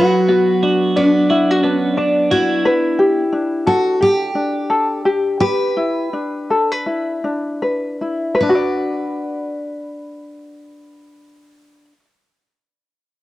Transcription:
Already playing: clean electric guitar F#3, steel-string acoustic guitar F#4, ukulele B4
0.28 clean electric guitar B3, ukulele F#4
0.63 ukulele D4, clean electric guitar F#4
0.96 clean electric guitar B3, steel-string acoustic guitar D4, ukulele D5
1.30 ukulele E4, clean electric guitar F#4
1.51 ukulele F#4
1.62 clean electric guitar B3, steel-string acoustic guitar C#4, ukulele D4
1.97 clean electric guitar D4, ukulele D5
2.31 steel-string acoustic guitar E4, ukulele F#4, clean electric guitar F#4
2.65 ukulele B4
2.99 ukulele G4
3.33 ukulele D4
3.67 steel-string acoustic guitar F#4, ukulele A4
4.01 ukulele G4, steel-string acoustic guitar G4
4.35 ukulele D4
4.70 ukulele A4
5.05 ukulele G4
5.40 ukulele G4, steel-string acoustic guitar B4
5.77 ukulele E4
6.13 ukulele D4
6.50 ukulele A4
6.72 ukulele B4
6.86 ukulele E4
7.24 ukulele D4
7.62 ukulele B4
8.01 ukulele E4
8.35 ukulele B4
8.41 ukulele D4, steel-string acoustic guitar B4
8.49 ukulele F#4
8.55 ukulele D5

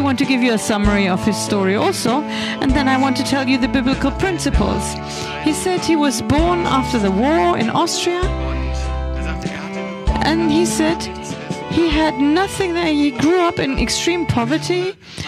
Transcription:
Already playing: clean electric guitar G2 G3 B3 G4, cello G3, accordion G3 B3 D4 G4, steel-string acoustic guitar D4 G4 B4
0.23 steel-string acoustic guitar G3 D4 G4 B4, grand piano D4 G4 D5, snare, closed hi-hat
0.54 clean electric guitar G4, electric slide guitar A4 D5
0.83 upright bass A2, steel-string acoustic guitar A2 E3 A3 E4 A4, accordion C#3 A3 E4 A4, grand piano A3 E4 A4, electric slide guitar A4 D5, kick, closed hi-hat
1.17 electric slide guitar C#5
1.46 clean electric guitar E3, steel-string acoustic guitar A3 C#4 E4 A4, grand piano C#4 E4 A4, closed hi-hat
1.77 cello G3, steel-string acoustic guitar A3 C#4 E4 A4
2.07 steel-string acoustic guitar A3 C#4 E4 A4, cello A3, grand piano C#4 E4 A4, snare, closed hi-hat
2.38 steel-string acoustic guitar A3 C#4 E4 A4
2.69 steel-string acoustic guitar A2 E3 A3 C#4 E4 A4, upright bass A2, cello B3, kick, closed hi-hat
3.30 clean electric guitar E3, steel-string acoustic guitar A3 C#4 E4 A4, cello A3, grand piano C#4 E4 A4, closed hi-hat
3.62 upright bass A1, clean electric guitar A3
3.92 upright bass B1, steel-string acoustic guitar A3 C#4 E4 A4, grand piano C#4 E4 A4, snare, closed hi-hat
4.23 upright bass C#2, steel-string acoustic guitar A3 C#4 E4 A4
4.52 upright bass D2, steel-string acoustic guitar D3 A3 D4 F#4, accordion A3 D4 F#4 A4, grand piano D4 F#4 A4, kick, crash
4.56 steel-string acoustic guitar A4
5.14 clean electric guitar D3, steel-string acoustic guitar A3 D4 F#4 A4, grand piano D4 F#4 A4, closed hi-hat
5.46 cello G3, clean electric guitar A3, steel-string acoustic guitar D4 F#4 A4
5.76 steel-string acoustic guitar A3 D4 F#4 A4, cello A3, grand piano D4 F#4 A4, snare, closed hi-hat
6.07 steel-string acoustic guitar D4 F#4 A4
6.38 upright bass D2, steel-string acoustic guitar D3 A3 D4 F#4 A4, cello B3, kick, closed hi-hat
6.98 clean electric guitar D3, steel-string acoustic guitar A3 D4 F#4 A4, grand piano D4 F#4 A4, closed hi-hat
7.03 cello A3
7.30 clean electric guitar A3
7.60 steel-string acoustic guitar A3 D4 F#4 A4, grand piano D4 F#4 A4, snare, closed hi-hat
7.91 steel-string acoustic guitar D4 F#4 A4, electric slide guitar F4
8.10 electric slide guitar C5
8.22 upright bass C2, steel-string acoustic guitar C3 E3 G3 C4 E4 C5, accordion E3 C4 E4 G5, grand piano E4 G4 C5, kick, closed hi-hat
8.40 electric slide guitar D5
8.56 electric slide guitar C5
8.84 clean electric guitar E3, steel-string acoustic guitar C4 E4 C5, grand piano E4 G4 C5, closed hi-hat
9.16 cello F#3, clean electric guitar G3
9.44 steel-string acoustic guitar G3 C4 E4 C5, cello G3, grand piano E4 G4 D5, snare, closed hi-hat
9.75 steel-string acoustic guitar G3 C4 E4 C5, clean electric guitar G4
10.06 upright bass D2, steel-string acoustic guitar D3 A3 D4 F#4 A4, accordion F#3 A3 D4 F#4, cello A3, grand piano D4 F#4 A4, kick, closed hi-hat
10.69 clean electric guitar D3, steel-string acoustic guitar A3 D4 F#4 A4, grand piano D4 F#4 A4, snare
10.89 snare
11.00 clean electric guitar A3, steel-string acoustic guitar D4 F#4 A4
11.30 steel-string acoustic guitar A3 D4 F#4 A4, grand piano C4 D4 F#4, snare
11.50 snare
11.55 cello A4
11.61 clean electric guitar F#4, cello B4
11.71 snare
11.91 upright bass D2, steel-string acoustic guitar D3 A3 D4 F#4 A4, cello A4, kick, ride
12.24 cello B4
12.53 steel-string acoustic guitar A3 D4 F#4 A4, cross-stick, ride
12.84 steel-string acoustic guitar D4 F#4 A4, cello A4
13.15 steel-string acoustic guitar A3 D4 F#4 A4, cross-stick, ride
13.47 steel-string acoustic guitar D4 F#4 A4
13.76 upright bass D2, steel-string acoustic guitar D3 A3 D4 F#4 A4, cello A4, kick, ride
14.39 upright bass D3, steel-string acoustic guitar A3 D4 F#4 A4, cello E4, cross-stick, ride
14.70 steel-string acoustic guitar D4 F#4 A4

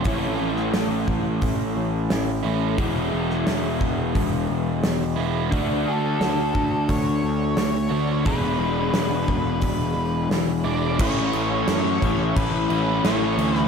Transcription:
0.04 picked electric bass A1, overdriven electric guitar A2 E3 A3 C#4 E4, kick, open hi-hat
0.40 picked electric bass A1
0.57 snare
0.74 picked electric bass A1, snare, open hi-hat
1.08 picked electric bass A1, kick
1.42 picked electric bass A1, kick, open hi-hat
1.76 picked electric bass A1
2.10 picked electric bass A1, snare, open hi-hat
2.43 picked electric bass A1, overdriven electric guitar A2 E3 A3 C#4 E4
2.76 picked electric bass E1, overdriven electric guitar E2 B2 E3 G#3 B3 E4, kick, open hi-hat
3.13 picked electric bass E1
3.30 snare
3.47 picked electric bass E1, snare, open hi-hat
3.81 picked electric bass E1, kick
4.15 picked electric bass E1, kick, open hi-hat
4.50 picked electric bass E1
4.84 picked electric bass E1, snare, open hi-hat
5.16 picked electric bass E1, overdriven electric guitar E2 B2 E3 G#3 B3 E4
5.50 picked electric bass D2, overdriven electric guitar D3 A3 D4 F#4, kick, open hi-hat
5.87 picked electric bass D2, lead electric guitar A4
6.21 picked electric bass D2, snare, open hi-hat
6.55 picked electric bass D2, kick
6.89 picked electric bass D2, lead electric guitar C#5, kick, open hi-hat
7.23 picked electric bass D2
7.57 picked electric bass D2, lead electric guitar C#5, snare, open hi-hat
7.89 picked electric bass D2, overdriven electric guitar D3 A3 D4 F#4
8.23 overdriven electric guitar E2 B2 E3 G#3 D4 E4, lead electric guitar B4, kick, open hi-hat
8.27 picked electric bass E1, overdriven electric guitar B3 G#4
8.59 picked electric bass E1
8.93 picked electric bass E1, snare, open hi-hat
9.28 picked electric bass E1, kick
9.61 picked electric bass E1, kick, open hi-hat
9.96 picked electric bass E1
10.29 picked electric bass E1, snare, open hi-hat
10.64 picked electric bass E1, overdriven electric guitar E2 B2 E3 G#3 D4 E4, lead electric guitar D5
10.98 picked electric bass A1, overdriven electric guitar A2 E3 A3 C#4 E4, lead electric guitar C#5, kick, crash
11.33 picked electric bass A1, crash
11.68 picked electric bass F#2, lead electric guitar C#5, snare, crash
12.02 picked electric bass A1, overdriven electric guitar A2 E3 A3 C#4 E4, kick, crash
12.36 picked electric bass A1, lead electric guitar B4, kick, crash
12.69 picked electric bass A1, overdriven electric guitar A2 E3 A3 C#4 E4, crash
13.04 picked electric bass A1, overdriven electric guitar A2 E3 A3 C#4 E4, lead electric guitar C#5, snare, crash
13.37 picked electric bass D2, crash
13.55 lead electric guitar B4, snare

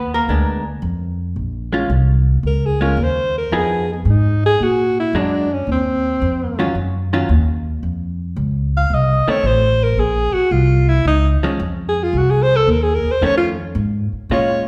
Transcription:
Already playing: upright bass D#2, hollow-body jazz guitar B3 B4
0.14 hollow-body jazz guitar A#3 A#4
0.28 upright bass D2, hollow-body jazz guitar G#3 B3 D4
0.82 upright bass F2
1.36 upright bass A#1
1.73 hollow-body jazz guitar G#3 C#4 F4
1.90 upright bass C2
2.43 upright bass C#2
2.47 alto saxophone A#4
2.66 alto saxophone G#4
2.81 hollow-body jazz guitar G#3 C#4 F4, alto saxophone A#4
2.97 upright bass D#2
3.03 alto saxophone C5
3.38 alto saxophone A#4
3.52 upright bass F2, hollow-body jazz guitar F3 B3 D#4 G#4
3.57 alto saxophone G#4
3.93 alto saxophone B3
4.05 upright bass G#2
4.10 alto saxophone D#4
4.46 alto saxophone G#4
4.60 upright bass A#2, alto saxophone F#4
5.00 alto saxophone E4
5.13 upright bass F#2, hollow-body jazz guitar F#3 G#3 D4
5.18 alto saxophone D4
5.53 alto saxophone C#4
5.67 upright bass D#2
5.72 alto saxophone C4
6.22 upright bass F2
6.59 hollow-body jazz guitar D#3 F#3 C#4 F4
6.75 upright bass F#2
7.13 hollow-body jazz guitar D#3 F#3 C#4 F4
7.29 upright bass D#2
7.83 upright bass F2
8.36 upright bass C#2
8.77 alto saxophone F5
8.90 upright bass C2
8.94 alto saxophone D#5
9.27 hollow-body jazz guitar D#3 A3 C4, alto saxophone C#5, muted upright bass stroke
9.43 upright bass A1, alto saxophone C5
9.83 alto saxophone A#4
9.97 upright bass A#1, alto saxophone G#4
10.34 alto saxophone F#4, muted upright bass stroke
10.51 upright bass C2, alto saxophone F4
10.88 alto saxophone E4
11.05 upright bass C#2, alto saxophone D#4
11.43 hollow-body jazz guitar F3 G#3 C#4
11.60 upright bass F2
11.89 alto saxophone G#4
12.03 alto saxophone F4
12.13 upright bass C2
12.17 alto saxophone F#4
12.31 alto saxophone G#4
12.43 alto saxophone C5
12.56 alto saxophone A4
12.67 upright bass D#2, alto saxophone A#4
12.83 alto saxophone G#4
12.95 alto saxophone A#4
13.04 muted upright bass stroke
13.11 alto saxophone C5
13.21 upright bass F2, hollow-body jazz guitar D#3 A3 C#4, alto saxophone C#5
13.37 alto saxophone F4
13.75 upright bass G#2
14.12 muted upright bass stroke
14.30 upright bass A#2, hollow-body jazz guitar G#3 C#4 F4, alto saxophone C#5

